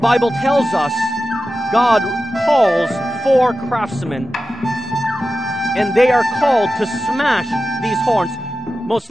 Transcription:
0.01 0.28 G5 medium
0.01 taiko mid loud
0.01 taiko high medium
0.29 0.59 G5 medium
0.29 taiko mid loud
0.46 taiko high medium
0.58 1.30 A5 loud
0.58 taiko loud
0.58 taiko high medium
1.03 taiko high medium
1.17 taiko low-mid medium
1.17 taiko high medium
1.31 1.36 E6 soft
1.31 1.33 G6 soft
1.31 taiko low-mid medium
1.37 1.41 D6 soft
1.42 1.50 A5 medium
1.42 1.45 C6 medium
1.46 2.33 G5 loud
1.46 taiko low-mid loud
1.61 taiko high soft
1.75 taiko loud
1.75 taiko low-mid medium
1.75 taiko high medium
1.89 taiko low-mid medium
2.04 taiko low-mid medium
2.18 taiko high soft
2.33 2.66 E5 medium
2.33 taiko high medium
2.64 2.94 D5 medium
2.76 taiko high soft
2.90 3.50 G5 medium
2.90 taiko loud
2.90 taiko low-mid loud
2.90 taiko mid medium
2.90 taiko high medium
3.34 taiko low-mid medium
3.34 taiko mid medium
3.34 taiko high soft
3.49 taiko high medium
3.63 taiko low-mid medium
3.63 taiko mid loud
3.77 taiko high soft
3.92 taiko low-mid medium
3.92 taiko mid loud
3.92 taiko high soft
4.06 taiko loud
4.06 taiko low-mid loud
4.06 taiko mid loud
4.06 taiko high medium
4.35 taiko rim medium
4.49 taiko high medium
4.63 4.91 A5 medium
4.63 taiko low-mid medium
4.63 taiko mid loud
4.63 taiko high medium
4.92 5.05 A5 medium
4.92 taiko low-mid loud
4.92 taiko mid loud
5.05 5.10 G6 soft
5.05 5.07 A6 soft
5.05 taiko high soft
5.11 5.16 C6 medium
5.11 5.14 D6 soft
5.11 5.13 E6 soft
5.19 6.07 G5 medium
5.19 taiko loud
5.19 taiko low-mid medium
5.19 taiko high medium
5.49 taiko low-mid medium
5.64 taiko low-mid medium
5.64 taiko high medium
5.79 taiko low-mid medium
5.79 taiko high medium
6.06 6.36 A5 medium
6.06 taiko low-mid loud
6.21 taiko high medium
6.35 6.43 G5 medium
6.35 taiko loud
6.35 taiko high medium
6.41 6.49 E5 medium
6.48 6.67 G5 medium
6.65 7.23 A5 medium
6.65 taiko low-mid loud
6.79 taiko high medium
6.94 taiko low-mid medium
6.94 taiko high medium
7.22 7.54 A5 medium
7.22 taiko low-mid medium
7.37 taiko high soft
7.51 7.81 G5 medium
7.51 taiko loud
7.51 taiko mid medium
7.51 taiko high medium
7.81 8.35 A5 medium
7.81 taiko mid medium
7.94 taiko mid medium
7.94 taiko high medium
8.09 taiko mid loud
8.09 taiko high medium
8.38 taiko mid loud
8.53 taiko high soft
8.67 taiko loud
8.67 taiko high medium
8.95 taiko mid medium

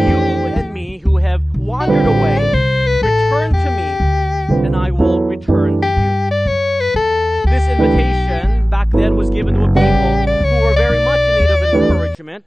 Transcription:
0.00 0.53 E3 medium
0.00 0.53 A3 soft
0.00 0.53 D4 medium
0.00 0.54 G4 soft
0.00 0.84 G4 medium
0.00 0.54 C5 medium
0.07 0.55 F2 medium
0.56 0.87 E2 medium
0.88 muted upright bass stroke soft
1.05 1.53 D2 medium
1.54 2.02 B1 medium
1.80 1.91 F#4 medium
1.87 2.50 D3 medium
1.87 2.50 G3 medium
1.87 2.50 C4 medium
1.87 2.50 F4 medium
1.87 2.40 G4 medium
1.87 2.51 B4 medium
2.04 2.52 A1 medium
2.39 2.56 D5 medium
2.53 3.01 C2 medium
2.53 2.88 C5 medium
2.87 3.02 B4 medium
3.02 3.50 A1 medium
3.02 3.49 A4 medium
3.51 3.99 E2 medium
3.51 4.80 G4 medium
4.00 4.48 D2 medium
4.49 4.97 C2 medium
4.49 4.79 D3 soft
4.49 4.80 G3 soft
4.49 4.80 C4 soft
4.49 4.80 F4 soft
4.49 4.80 B4 soft
4.99 5.47 E2 medium
4.99 5.29 F#3 medium
4.99 5.29 B3 medium
4.99 5.29 E4 medium
4.99 5.29 A4 medium
4.99 5.29 C#5 medium
5.48 5.96 F#2 medium
5.48 5.78 E3 medium
5.48 5.78 A3 soft
5.48 5.78 D4 medium
5.48 5.79 G4 medium
5.48 5.79 B4 medium
5.82 6.28 G4 medium
5.97 6.45 G2 medium
6.31 6.49 D5 medium
6.46 6.94 F#2 medium
6.46 6.82 C#5 medium
6.81 6.95 B4 medium
6.94 7.43 E2 medium
6.94 7.42 A4 medium
7.44 7.93 D2 medium
7.44 8.74 G4 medium
7.79 7.93 E3 medium
7.79 7.94 A3 medium
7.79 7.94 D4 medium
7.79 7.94 G4 medium
7.79 7.94 B4 medium
7.94 8.42 B1 medium
8.43 8.92 A1 medium
8.93 9.41 G1 medium
8.93 9.69 F#3 medium
8.93 9.69 B3 soft
8.93 9.69 E4 medium
8.93 9.69 A4 soft
8.93 9.70 C#5 medium
9.42 9.90 F#1 medium
9.75 10.38 C#3 medium
9.75 10.38 G3 medium
9.75 10.22 G4 medium
9.75 10.39 B4 medium
9.75 10.39 D5 medium
9.75 10.39 F#5 medium
9.92 10.40 A1 medium
10.27 10.46 D5 medium
10.41 10.89 C#2 medium
10.41 10.76 C#5 medium
10.76 12.15 D5 loud
10.90 11.38 B1 medium
11.40 11.88 D#2 medium
11.73 11.88 E3 medium
11.73 11.88 A3 medium
11.73 11.88 D4 medium
11.73 11.88 G4 medium
11.73 11.89 B4 medium
11.89 12.15 E2 medium

